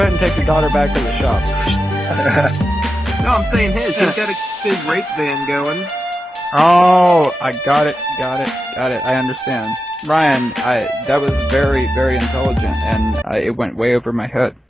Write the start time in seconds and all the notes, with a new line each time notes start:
0.03 G1 G2 D3 A#3 G4 D5, kick, closed hi-hat
0.15 closed hi-hat
0.26 G2, snare, clap, closed hi-hat
0.38 G1, kick, closed hi-hat
0.50 D3 A5, closed hi-hat
0.73 G3, closed hi-hat
0.85 G5, closed hi-hat
0.96 F5, snare, clap, closed hi-hat
1.08 closed hi-hat
1.20 G1 G2, kick
1.32 G1 G5, kick, closed hi-hat
1.44 A5, closed hi-hat
1.50 closed hi-hat
1.55 closed hi-hat
1.61 closed hi-hat
1.67 G2 G3, kick, closed hi-hat
1.90 G2 G5, closed hi-hat
2.02 closed hi-hat
2.13 G2 A5, closed hi-hat
2.26 closed hi-hat
2.37 D3, closed hi-hat
2.43 closed hi-hat
2.49 closed hi-hat
2.55 closed hi-hat
2.60 D2 G3 A#5, kick, open hi-hat
2.73 closed hi-hat
2.84 snare, clap, closed hi-hat
2.96 closed hi-hat
3.07 G2 G5, snare, clap
3.19 D2, kick, closed hi-hat
3.31 E5, closed hi-hat
3.43 F1
3.54 G1 G3 D5, kick, closed hi-hat
3.66 closed hi-hat
3.78 D5, closed hi-hat, downlifter
3.90 closed hi-hat
4.01 snare, clap, closed hi-hat
4.13 closed hi-hat
4.25 A5, closed hi-hat
4.48 closed hi-hat
4.60 G5, closed hi-hat
4.71 F5, snare, clap, closed hi-hat
4.83 closed hi-hat
5.07 G5, closed hi-hat
5.19 A5, closed hi-hat
5.25 closed hi-hat
5.30 closed hi-hat
5.36 closed hi-hat
5.42 closed hi-hat
5.65 D5, closed hi-hat
5.77 closed hi-hat
5.89 F5, closed hi-hat
6.01 closed hi-hat
6.12 closed hi-hat
6.35 A5, open hi-hat
6.48 closed hi-hat
6.59 snare, clap, closed hi-hat
6.71 closed hi-hat
6.83 F5
6.95 closed hi-hat
7.06 E5, closed hi-hat
7.12 closed hi-hat
7.18 closed hi-hat
7.24 closed hi-hat
7.29 D5, closed hi-hat
7.53 D5, closed hi-hat
7.65 closed hi-hat
7.76 snare, clap, closed hi-hat
7.88 closed hi-hat
8.00 A5, closed hi-hat
8.23 closed hi-hat
8.35 G5, closed hi-hat
8.46 F5, snare, clap, closed hi-hat
8.58 closed hi-hat
8.82 G5, closed hi-hat
8.94 A5, closed hi-hat
8.99 closed hi-hat
9.05 closed hi-hat
9.11 closed hi-hat
9.17 closed hi-hat
9.40 G5, closed hi-hat
9.52 closed hi-hat
9.64 A5, closed hi-hat
9.75 closed hi-hat
9.87 closed hi-hat
9.93 closed hi-hat
9.99 closed hi-hat
10.05 closed hi-hat
10.10 A#5, open hi-hat
10.23 closed hi-hat
10.34 snare, clap, closed hi-hat
10.46 closed hi-hat
10.57 G5, snare, clap
10.69 closed hi-hat
10.81 E5, closed hi-hat
11.05 D5, closed hi-hat
11.16 closed hi-hat
11.28 D2 D5, kick, closed hi-hat
11.40 closed hi-hat
11.51 snare, clap, closed hi-hat
11.63 D2, kick, closed hi-hat
11.75 A5, closed hi-hat
11.98 closed hi-hat
12.10 G5, closed hi-hat
12.21 F5, snare, clap, closed hi-hat
12.33 closed hi-hat
12.45 D2, kick
12.57 D2 G5, kick, closed hi-hat
12.68 A5, closed hi-hat
12.75 closed hi-hat
12.80 closed hi-hat
12.86 closed hi-hat
12.92 D2, kick, closed hi-hat
13.15 D5, closed hi-hat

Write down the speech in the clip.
ahead and take your daughter back to the shop. No, I'm saying his. He's got to keep his rape van going. Oh, I got it, got it, got it. I understand. Ryan, I that was very, very intelligent, and I, it went way over my head.